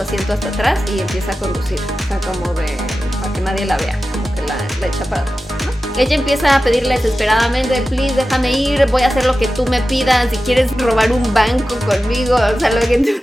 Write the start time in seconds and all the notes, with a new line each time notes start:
0.08 G#1 G#3 B3 D#4, closed hi-hat
0.19 G#3, kick, cross-stick, snare, clap, closed hi-hat, ride, tambourine
0.31 G#2, snare, closed hi-hat
0.42 G#1 G#3 B3 D#4, open hi-hat, ride, tambourine
0.53 G#1 G#3, closed hi-hat
0.64 kick, closed hi-hat, ride, tambourine
0.76 G#1 G#3 B3 D#4, cross-stick, closed hi-hat
0.87 G#1 G#3, snare, open hi-hat, ride, tambourine
0.98 G#2 G#3 B3 D#4, closed hi-hat
1.09 G#3, kick, snare, clap, closed hi-hat, ride, tambourine
1.21 G#1 G#3 B3 D#4, closed hi-hat
1.32 G#1, cross-stick, open hi-hat, ride, tambourine
1.43 G#1 G#3, closed hi-hat
1.55 G#3 B3 D#4, kick, closed hi-hat, ride, tambourine
1.66 G#1, snare, closed hi-hat
1.77 G#1 G#3, open hi-hat, ride, tambourine
1.89 G#1 G#3 B3 D#4, cross-stick, closed hi-hat
2.00 kick, snare, clap, closed hi-hat, ride, tambourine
2.11 G#1 G#3, closed hi-hat
2.22 G#1 G#3 B3 D#4, open hi-hat, ride, tambourine
2.34 G#1, closed hi-hat
2.45 G#3, kick, cross-stick, closed hi-hat, ride, tambourine
2.56 G#1 G#3 B3 D#4, closed hi-hat
2.67 G#1, open hi-hat, ride, tambourine
2.79 G#1 G#3 B3 D#4, closed hi-hat
2.90 G#3, kick, snare, clap, closed hi-hat, ride, tambourine
3.01 G#1 G#3 B3 D#4, cross-stick, closed hi-hat
3.12 G#1 G#3, open hi-hat, ride, tambourine
3.24 G#1 G#3, closed hi-hat
3.35 G#3 B3 D#4, kick, closed hi-hat, ride, tambourine
3.46 G#1 G#3, closed hi-hat
3.57 G#1 G#3, cross-stick, open hi-hat, ride, tambourine
3.69 G#1 G#3 B3 D#4, closed hi-hat
3.80 G#3, kick, snare, clap, closed hi-hat, ride, tambourine
3.91 G#2 G#3, snare, closed hi-hat
4.03 G#1 G#3 B3 D#4, open hi-hat, ride, tambourine
4.14 G#1 G#3, cross-stick, closed hi-hat
4.25 G#3, kick, closed hi-hat, ride, tambourine
4.37 G#1 G#3 B3 D#4, closed hi-hat
4.48 G#1 G#3, snare, open hi-hat, ride, tambourine
4.59 G#2 G#3 B3 D#4, closed hi-hat
4.70 kick, cross-stick, snare, clap, closed hi-hat, ride, tambourine
4.82 G#1 G#3 B3 D#4, closed hi-hat
4.93 G#1 G#3, open hi-hat, ride, tambourine
5.04 G#1, closed hi-hat
5.15 G#3 B3 D#4, kick, closed hi-hat, ride, tambourine
5.27 G#1 G#3, cross-stick, snare, closed hi-hat
5.38 G#1, open hi-hat, ride, tambourine
5.49 G#1 G#3 B3 D#4, closed hi-hat
5.60 G#3, kick, snare, clap, closed hi-hat, ride, tambourine
5.72 G#1, closed hi-hat
5.83 G#1 G#3 B3 D#4, cross-stick, open hi-hat, ride, tambourine
5.95 G#1 G#3, closed hi-hat
6.06 kick, closed hi-hat, ride, tambourine
6.17 G#1 G#3 B3 D#4, closed hi-hat
6.28 G#1 G#3, open hi-hat, ride, tambourine
6.40 G#1 G#3 B3 D#4, cross-stick, closed hi-hat
6.51 G#3, kick, clap, closed hi-hat, ride, tambourine
6.62 G#1 G#3 B3 D#4, closed hi-hat
6.73 G#1, open hi-hat, ride, tambourine
6.85 G#1 G#3, closed hi-hat, tambourine
6.96 G#3 B3 D#4, kick, closed hi-hat, crash, ride, tambourine
7.07 G#1 G#3, closed hi-hat
7.18 G#1, open hi-hat, ride, tambourine
7.30 G#1 G#3 B3 D#4, closed hi-hat
7.41 G#3, kick, cross-stick, snare, clap, closed hi-hat, ride, tambourine
7.52 G#2, snare, closed hi-hat
7.64 G#1 G#3 B3 D#4, open hi-hat, ride, tambourine
7.75 G#1 G#3, closed hi-hat
7.86 kick, closed hi-hat, ride, tambourine
7.98 G#1 G#3 B3 D#4, cross-stick, closed hi-hat
8.09 G#1 G#3, snare, open hi-hat, ride, tambourine
8.20 G#2 G#3 B3 D#4, closed hi-hat
8.31 G#3, kick, snare, clap, closed hi-hat, ride, tambourine
8.43 G#1 G#3 B3 D#4, closed hi-hat
8.54 G#1, cross-stick, open hi-hat, ride, tambourine
8.65 G#1 G#3, closed hi-hat
8.76 G#3 B3 D#4, kick, closed hi-hat, ride, tambourine
8.88 G#1, snare, closed hi-hat
8.99 G#1 G#3, open hi-hat, ride, tambourine
9.10 G#1 G#3 B3 D#4, cross-stick, closed hi-hat
9.21 kick, snare, clap, closed hi-hat, ride, tambourine
9.33 G#1 G#3, closed hi-hat
9.44 G#1 G#3 B3 D#4, open hi-hat, ride, tambourine
9.55 G#1, closed hi-hat
9.66 G#3, kick, cross-stick, closed hi-hat, ride, tambourine
9.78 G#1 G#3 B3 D#4, closed hi-hat
9.89 G#1, open hi-hat, ride, tambourine
10.00 G#1 G#3 B3 D#4, closed hi-hat
10.12 G#3, kick, snare, clap, closed hi-hat, ride, tambourine
10.23 G#1 G#3 B3 D#4, cross-stick, closed hi-hat
10.34 G#1 G#3, open hi-hat, ride, tambourine
10.46 G#1 G#3, closed hi-hat
10.57 G#3 B3 D#4, kick, closed hi-hat, ride, tambourine
10.68 G#1 G#3, closed hi-hat
10.79 G#1 G#3, cross-stick, open hi-hat, ride, tambourine
10.91 G#1 G#3 B3 D#4, closed hi-hat
11.02 G#3, kick, snare, clap, closed hi-hat, ride, tambourine
11.13 G#2 G#3, snare, closed hi-hat
11.24 G#1 G#3 B3 D#4, open hi-hat, ride, tambourine
11.36 G#1 G#3, cross-stick, closed hi-hat
11.47 G#3, kick, closed hi-hat, ride, tambourine
11.58 G#1 G#3 B3 D#4, closed hi-hat
11.69 G#1 G#3, snare, open hi-hat, ride, tambourine
11.81 G#2 G#3 B3 D#4, closed hi-hat
11.92 kick, cross-stick, snare, clap, closed hi-hat, ride, tambourine
12.03 G#1 G#3 B3 D#4, closed hi-hat
12.15 G#1 G#3, open hi-hat, ride, tambourine
12.26 G#1, closed hi-hat
12.37 G#3 B3 D#4, kick, closed hi-hat, ride, tambourine
12.48 G#1 G#3, cross-stick, snare, closed hi-hat
12.60 G#1, open hi-hat, ride, tambourine
12.71 G#1 G#3 B3 D#4, closed hi-hat
12.82 G#3, kick, snare, clap, closed hi-hat, ride, tambourine
12.94 G#1, closed hi-hat